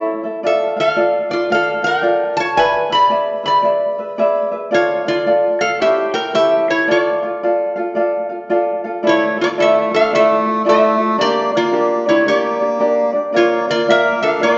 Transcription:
Already playing: resonator guitar played with a steel bar E4 C#5, ukulele E4 A4 C#5 E5
0.23 ukulele E4 A4 E5
0.43 ukulele F4 A4 D5 F5, resonator guitar played with a steel bar A4 E5
0.77 ukulele F4 A4 F5, resonator guitar played with a steel bar F5
0.81 resonator guitar played with a steel bar A4
0.96 ukulele F4 A4 D5 F5
1.30 ukulele F4 A4 F5, resonator guitar played with a steel bar F4 D5
1.50 ukulele F4 A4 D5 F5, resonator guitar played with a steel bar F5
1.55 resonator guitar played with a steel bar A4
1.82 ukulele F4 A4 F5, resonator guitar played with a steel bar G5
1.87 resonator guitar played with a steel bar A#4
2.02 ukulele F4 A4 D5 F5
2.37 ukulele F4 A4 F5, resonator guitar played with a steel bar C#5 A5
2.56 ukulele G#4 B4 D5 E5, resonator guitar played with a steel bar B4 G#5
2.90 ukulele G#4 B4 E5, resonator guitar played with a steel bar B5
2.95 resonator guitar played with a steel bar D5
3.10 ukulele G#4 B4 D5 E5
3.44 ukulele G#4 B4 E5, resonator guitar played with a steel bar B5
3.48 resonator guitar played with a steel bar D5
3.62 ukulele G#4 B4 D5 E5
3.98 ukulele G#4 B4 E5
4.18 ukulele G#4 B4 D5 E5
4.52 ukulele G#4 B4 E5
4.71 ukulele F4 A4 D5 F5, resonator guitar played with a steel bar F4 C#5
5.05 ukulele F4 A4 F5, resonator guitar played with a steel bar F4 D5
5.26 ukulele F4 A4 D5 F5
5.61 ukulele F4 A4 F5, resonator guitar played with a steel bar A4 F5
5.80 ukulele E4 G4 A4 C#5, resonator guitar played with a steel bar G4 E5
6.14 ukulele E4 G4 A4, resonator guitar played with a steel bar A#4 G5
6.34 ukulele E4 G4 A4 C#5, resonator guitar played with a steel bar G4 E5
6.68 ukulele E4 G4 A4, resonator guitar played with a steel bar E4 C#5
6.88 ukulele F4 A4 D5 F5, resonator guitar played with a steel bar F4 D5
7.23 ukulele F4 A4 F5
7.43 ukulele F4 A4 D5 F5
7.76 ukulele F4 A4 F5
7.95 ukulele F4 A4 D5 F5
8.29 ukulele F4 A4 F5
8.50 ukulele F4 A4 D5 F5
8.84 ukulele F4 A4 F5
9.03 ukulele E4 F4 A4 D5
9.07 melodica A3, resonator guitar played with a steel bar E4 C#5
9.37 ukulele E4 F4 A4
9.41 melodica A#3, resonator guitar played with a steel bar F4 D5
9.58 ukulele E4 F4 A4 D5, resonator guitar played with a steel bar A4
9.62 melodica A3, resonator guitar played with a steel bar E5
9.91 ukulele E4 F4 A4, resonator guitar played with a steel bar A4
9.96 melodica D4, resonator guitar played with a steel bar F5
10.12 melodica A3, ukulele E4 F4 A4 D5, resonator guitar played with a steel bar A4 E5
10.46 ukulele E4 F4 A4
10.65 melodica A3, ukulele E4 F4 A4 D5
10.69 resonator guitar played with a steel bar A4 E5
10.98 ukulele E4 F4 A4
11.18 melodica A#3, ukulele D4 G4 A#4 D5, resonator guitar played with a steel bar D5
11.22 resonator guitar played with a steel bar G4
11.51 ukulele D4 G4 D5
11.56 melodica A#3, resonator guitar played with a steel bar F4 D5
11.72 ukulele D4 G4 A#4 D5
12.06 melodica A3, ukulele D4 G4 D5, resonator guitar played with a steel bar E4 C#5
12.27 melodica A#3, ukulele D4 G4 A#4 D5, resonator guitar played with a steel bar G4 D5
12.60 ukulele D4 G4 D5
12.79 ukulele D4 G4 A#4 D5
13.13 ukulele D4 G4 D5
13.32 melodica A#3, ukulele F4 A#4 D5 F5, resonator guitar played with a steel bar C#5
13.37 resonator guitar played with a steel bar F4
13.68 melodica A#3, ukulele F4 A#4 F5, resonator guitar played with a steel bar F4 D5
13.88 melodica A#3, ukulele F4 A#4 D5 F5, resonator guitar played with a steel bar A#4 E5
14.21 melodica D4, ukulele F4 A#4 F5, resonator guitar played with a steel bar A4 F5
14.40 melodica A#3, ukulele F4 A#4 D5 F5, resonator guitar played with a steel bar F4 D5

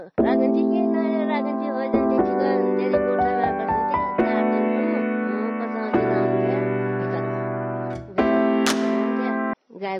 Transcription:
0.18 grand piano A3 C4 E4 G4
1.93 grand piano A3 C4 E4 G4
2.18 grand piano G3 B3 D4 F#4
2.93 grand piano D5
3.19 grand piano F#5
3.43 grand piano G5
3.68 grand piano A5
3.94 grand piano B5
4.18 grand piano A3 B3 D4 F#4
5.93 grand piano B2 G3 D4 E4 F#4
8.18 grand piano A3 C4 E4 G4
8.68 clap

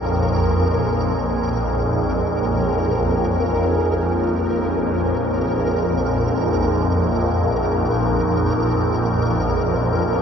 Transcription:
Already playing: synth drone A#1 F2, ambient pad A#3 D#4 G#4 C#5, synth texture A#4
4.73 synth texture A#4

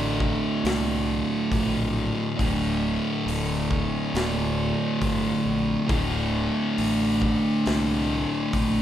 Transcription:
Already playing: fingered electric bass A1, distorted electric guitar D2 A2 D3
0.20 kick
0.64 fingered electric bass C2, snare, open hi-hat
1.51 fingered electric bass A#1, kick, open hi-hat
2.37 fingered electric bass D1, distorted electric guitar D2 A2 D3, kick, open hi-hat
3.26 fingered electric bass D1, open hi-hat
3.71 kick
4.14 fingered electric bass D1, snare, open hi-hat
5.02 fingered electric bass G1, kick, open hi-hat
5.45 fingered electric bass A#1
5.88 fingered electric bass D1, distorted electric guitar D2 A2 D3, kick, open hi-hat
6.78 fingered electric bass A1, open hi-hat
7.22 kick
7.66 fingered electric bass C2, snare, open hi-hat
8.53 fingered electric bass A#1, kick, open hi-hat

